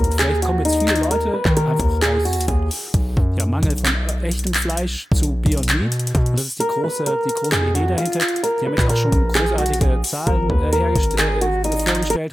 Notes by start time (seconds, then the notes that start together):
Already playing: D#2 A#4
0.04 closed hi-hat
0.12 closed hi-hat
0.19 G#4, clap, closed hi-hat
0.42 F#4, closed hi-hat
0.65 D#4, closed hi-hat
0.73 closed hi-hat
0.80 closed hi-hat
0.88 clap, closed hi-hat
0.96 closed hi-hat
1.03 closed hi-hat
1.11 A#4, closed hi-hat
1.34 B4
1.45 D#3, kick, clap
1.57 A#4, closed hi-hat
1.80 D#2, kick, closed hi-hat
2.02 G#4, clap, closed hi-hat
2.25 F2 F#4, closed hi-hat
2.33 D#2, closed hi-hat
2.41 closed hi-hat
2.48 D#2 G#4, kick, closed hi-hat
2.71 open hi-hat
2.94 B1, kick, closed hi-hat
3.17 F#2, kick
3.40 closed hi-hat
3.63 B1, kick, closed hi-hat
3.70 closed hi-hat
3.78 closed hi-hat
3.85 clap, closed hi-hat
4.09 closed hi-hat
4.31 closed hi-hat
4.39 closed hi-hat
4.47 closed hi-hat
4.54 clap, closed hi-hat
4.62 closed hi-hat
4.70 closed hi-hat
4.77 closed hi-hat
5.12 B1, kick
5.23 closed hi-hat
5.34 A#1
5.46 B1, kick, closed hi-hat
5.52 closed hi-hat
5.57 closed hi-hat
5.63 closed hi-hat
5.69 clap, closed hi-hat
5.80 B2
5.92 closed hi-hat
6.00 closed hi-hat
6.07 closed hi-hat
6.15 B2, kick, closed hi-hat
6.26 closed hi-hat
6.38 open hi-hat
6.60 A#4, closed hi-hat
6.84 B4
7.06 A#4, closed hi-hat
7.29 closed hi-hat
7.37 closed hi-hat
7.44 closed hi-hat
7.52 F2 G#4, clap, closed hi-hat
7.75 F#4, closed hi-hat
7.98 F4, closed hi-hat
8.06 closed hi-hat
8.13 closed hi-hat
8.21 clap, closed hi-hat
8.28 closed hi-hat
8.36 closed hi-hat
8.43 A#4, closed hi-hat
8.67 B4
8.78 A#2, kick, clap
8.89 A#4, closed hi-hat
9.12 A#1, kick, closed hi-hat
9.35 G#4, clap, closed hi-hat
9.58 B1 F#4, closed hi-hat
9.66 A#1, closed hi-hat
9.73 closed hi-hat
9.81 A#1 G#4, kick, closed hi-hat
10.04 open hi-hat
10.27 G#1 A#4, kick, closed hi-hat
10.50 D#2 B4, kick
10.73 A#4, closed hi-hat
10.96 G#1, kick, closed hi-hat
11.03 closed hi-hat
11.11 closed hi-hat
11.18 G#4, clap, closed hi-hat
11.41 F#4, closed hi-hat
11.64 D#4, closed hi-hat
11.72 closed hi-hat
11.79 closed hi-hat
11.87 clap, closed hi-hat
11.95 closed hi-hat
12.02 closed hi-hat
12.10 A#4, closed hi-hat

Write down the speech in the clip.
Und vielleicht kommen jetzt viele Leute einfach aus ja, Mangel von äh, echtem Fleisch zu Beyond Meat. Und das ist die große, die große Idee dahinter. Die haben jetzt auch schon großartige Zahlen äh, äh, äh vorgestellt.